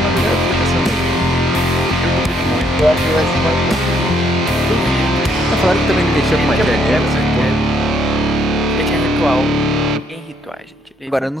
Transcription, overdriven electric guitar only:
0.00 0.16 F2 medium
0.00 0.16 C3 medium
0.00 0.18 F3 loud
0.16 0.51 F2 medium
0.16 0.50 C3 medium
0.16 0.52 F3 medium
0.51 0.84 F2 medium
0.51 0.85 C3 medium
0.51 0.86 F3 medium
0.85 1.53 F2 medium
0.85 1.54 C3 loud
0.85 1.55 F3 loud
1.54 1.89 F2 medium
1.54 1.89 C3 medium
1.54 1.91 F3 medium
1.90 2.24 F2 medium
1.90 2.24 C3 medium
1.90 2.25 F3 medium
2.25 2.96 F2 medium
2.25 2.97 C3 medium
2.25 2.97 F3 medium
2.97 3.32 F2 medium
2.97 3.33 C3 medium
2.97 3.34 F3 medium
3.34 3.69 F2 medium
3.34 3.70 C3 medium
3.34 3.70 F3 medium
3.70 4.45 F2 medium
3.70 4.45 C3 medium
3.70 4.46 F3 medium
4.46 4.84 F2 medium
4.46 4.84 C3 medium
4.46 4.85 F3 medium
4.85 5.23 F2 medium
4.85 5.23 C3 medium
4.85 5.23 F3 medium
5.24 9.93 D2 medium
5.24 9.95 A2 medium
5.28 9.95 D3 medium

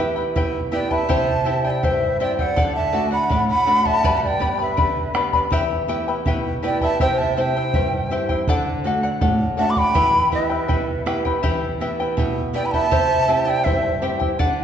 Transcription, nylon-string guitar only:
0.00 0.34 E3 medium
0.00 0.58 B3 soft
0.00 0.58 E4 soft
0.00 0.58 G4 medium
0.36 1.07 B2 medium
0.72 1.02 B3 medium
0.72 1.02 E4 soft
0.72 1.02 G4 medium
1.09 1.81 C3 medium
1.45 2.05 C4 medium
1.45 2.05 E4 soft
1.45 2.05 G4 medium
1.83 2.55 G2 medium
2.20 2.50 C4 medium
2.20 2.50 E4 soft
2.20 2.50 G4 medium
2.56 3.28 D3 medium
2.93 3.52 A3 medium
2.93 3.53 D4 soft
2.93 3.53 F#4 medium
3.29 4.02 A2 medium
3.66 3.96 A3 medium
3.66 3.97 D4 soft
3.66 3.97 F#4 medium
4.03 4.75 G2 medium
4.39 4.99 B3 medium
4.39 5.00 D4 soft
4.39 5.00 G4 medium
4.77 5.50 D3 medium
5.14 5.44 B3 medium
5.14 5.44 D4 soft
5.14 5.45 G4 medium
5.51 6.23 E2 medium
5.88 6.48 B3 medium
5.88 6.48 E4 soft
5.88 6.48 G4 medium
6.26 6.98 B2 medium
6.63 6.93 B3 soft
6.63 6.93 E4 soft
6.63 6.93 G4 medium
7.00 7.72 C3 medium
7.37 7.96 C4 medium
7.37 7.97 E4 soft
7.37 7.97 G4 medium
7.74 8.46 G2 medium
8.10 8.40 C4 soft
8.10 8.41 E4 medium
8.10 8.41 G4 medium
8.48 9.19 D3 medium
8.84 9.44 A3 medium
8.84 9.44 D4 soft
8.84 9.44 F#4 medium
9.22 9.93 A2 medium
9.58 9.88 A3 medium
9.58 9.88 D4 soft
9.58 9.89 F#4 medium
9.95 10.67 E3 medium
10.32 10.91 B3 soft
10.32 10.92 E4 soft
10.32 10.92 G4 medium
10.70 11.41 B2 medium
11.06 11.36 B3 soft
11.06 11.36 E4 soft
11.06 11.36 G4 medium
11.44 12.15 E3 medium
11.80 12.40 B3 soft
11.80 12.40 E4 soft
11.80 12.40 G4 medium
12.17 12.89 B2 medium
12.53 12.83 B3 medium
12.53 12.83 E4 soft
12.53 12.84 G4 medium
12.91 13.63 C3 medium
13.28 13.87 C4 medium
13.28 13.88 E4 soft
13.28 13.88 G4 medium
13.65 14.37 G2 medium
14.02 14.31 C4 medium
14.02 14.31 E4 soft
14.02 14.32 G4 medium
14.39 14.63 D3 medium

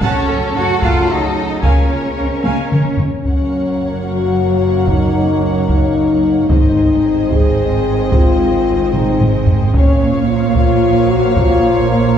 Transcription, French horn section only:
0.03 1.61 A3 medium
0.03 1.60 F#4 medium
1.63 2.14 A#3 soft
1.63 2.14 F4 soft
2.17 2.43 C4 soft
2.43 2.69 G#3 soft
2.43 2.97 C#4 soft
2.71 2.98 A#3 soft
2.98 3.21 C#4 soft
3.22 3.89 C#4 medium
4.06 4.86 F#4 medium
4.88 5.42 D#4 medium
5.42 5.69 C#4 medium
5.70 6.48 D#4 medium
6.49 7.29 D#4 medium
7.32 8.13 G#4 medium
8.13 8.92 F4 medium
8.93 9.21 D#4 medium
9.74 10.25 C#4 medium
10.27 10.54 F4 medium
10.55 11.08 F4 medium
11.09 11.36 F#4 medium
11.39 11.91 F4 medium
11.90 12.17 A#3 medium

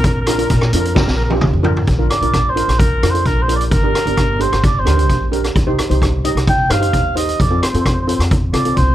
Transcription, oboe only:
0.06 0.12 A#4 medium
0.13 0.19 A#4 medium
0.21 0.26 A#4 medium
0.29 0.34 A#4 medium
0.36 0.42 A#4 soft
0.43 0.49 A#4 medium
0.50 0.56 A#4 medium
0.58 0.64 A#4 medium
0.65 0.71 A#4 soft
0.73 0.79 A#4 medium
0.80 0.86 A#4 medium
0.87 0.93 A#4 medium
0.95 1.01 A#4 medium
1.02 1.08 A#4 medium
1.10 1.15 A#4 medium
1.16 1.23 A#4 medium
1.24 1.31 A#4 medium
2.11 2.51 D5 medium
2.49 2.81 C5 medium
2.79 3.12 A#4 medium
3.10 3.28 C5 medium
3.27 3.44 A#4 medium
3.42 3.55 C5 medium
3.56 3.63 D5 medium
3.72 4.43 A#4 medium
4.41 4.64 C5 medium
4.65 4.81 D5 medium
4.79 5.25 C5 medium
6.49 6.73 G5 loud
6.71 7.17 F5 loud
7.17 7.42 D#5 medium
7.40 7.62 D5 medium
7.63 7.69 C5 medium
7.70 7.77 C5 soft
7.79 7.85 C5 medium
7.86 7.92 C5 medium
7.93 7.99 C5 soft
8.01 8.07 C5 medium
8.08 8.15 C5 medium
8.16 8.22 C5 medium
8.54 8.75 D5 medium
8.77 8.95 C5 medium

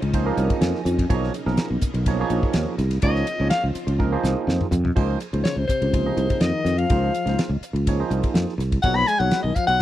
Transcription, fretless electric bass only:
0.02 0.30 C#2 medium
0.37 0.47 C2 medium
0.61 0.71 F2 medium
0.85 1.04 F2 medium
1.10 1.29 B1 loud
1.46 1.55 B1 medium
1.70 1.80 B1 medium
1.82 muted fretless electric bass stroke soft
1.94 2.22 B1 medium
2.30 2.40 A#1 medium
2.54 2.64 D#2 medium
2.78 2.97 C2 medium
3.03 3.22 C#2 loud
3.40 3.49 C#2 medium
3.63 3.73 C#2 medium
3.75 muted fretless electric bass stroke soft
3.87 4.15 C#2 medium
4.23 4.33 C2 medium
4.47 4.57 F2 medium
4.71 4.90 F2 medium
4.96 5.15 C#2 medium
5.33 5.42 C#2 medium
5.56 5.66 C#2 medium
5.82 6.09 C#2 medium
6.17 6.27 C2 medium
6.41 6.51 F2 medium
6.65 6.84 F2 medium
6.90 7.09 C#2 loud
7.26 7.35 C#2 medium
7.49 7.59 C#2 medium
7.61 muted fretless electric bass stroke soft
7.73 8.02 C#2 medium
8.10 8.20 C2 medium
8.34 8.44 F2 medium
8.58 8.77 C2 medium
8.84 9.02 B1 medium
9.20 9.29 B1 medium
9.44 9.53 B1 medium
9.68 9.81 B1 medium

